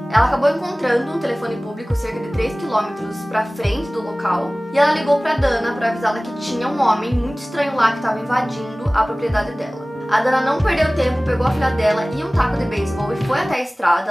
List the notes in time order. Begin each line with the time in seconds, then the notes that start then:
Already playing: D#3 F3 G3 D#4 F4 D5 G5
0.16 D#3 G3 D#4 F4 D5, kick
0.60 D#4
0.82 D#3 G3 D4 F4
1.03 G4
1.46 D#3 G3 D4 F4
1.90 A#4, kick
2.12 D#3 G3 D4 F4
2.33 G4, kick
2.77 G4
2.99 F3 G#3 A#3 D#4 G4
3.20 G#3 A#3 D#4
3.63 F3 G#3 A#3 D#4 G4 A#4, kick
4.29 F3 G#3 A#3 D#4 G4
4.94 F3 G#3 A#3 D#4 G4 G#4 D5
5.37 G#4, kick
5.59 F3 G#3 A#3 D#4 G4
5.81 F4
6.24 D#4
6.47 F3 G#3 A#3 D#4 G4
6.68 F4
7.11 C3 D3 A#3 C4 D4 G#4, kick
7.77 D3 A#3 C4 G#4
8.42 D3 A#3 C4 G#4
8.86 kick
9.08 D3 A#3 C4 G#4
9.29 D3 A#3 C4 G#4, kick
9.73 A#4
9.94 D3 A#3 C4 G#4
10.59 D#3 G3 D4 F4 G4 D5 F5 D6, muted slap bass stroke, kick, closed hi-hat, crash, high conga
10.82 D#2, closed hi-hat, high conga
11.03 C5, closed hi-hat
11.25 D#3 G3 D4 F4, closed hi-hat, high conga
11.47 A#4, snare, closed hi-hat, high conga
11.69 closed hi-hat, high conga
11.90 D#3 G3 D4 F4, closed hi-hat
12.13 closed hi-hat, high conga
12.34 A#1 A#4, kick, closed hi-hat, high conga
12.55 D#3 G3 D4 F4, closed hi-hat, high conga
12.77 D#2 D#3 G3 D4 F4 G4, closed hi-hat
13.00 closed hi-hat, high conga
13.21 snare, closed hi-hat, high conga
13.42 D#3 G3 D4 F4, closed hi-hat, high conga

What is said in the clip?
Ela acabou encontrando um telefone público cerca de 3 quilômetros para frente do local e ela ligou para Dana para avisá-la que tinha um homem muito estranho lá que estava invadindo a propriedade dela. A Dana não perdeu tempo, pegou a filha dela e um taco de beisebol e foi até a estrada.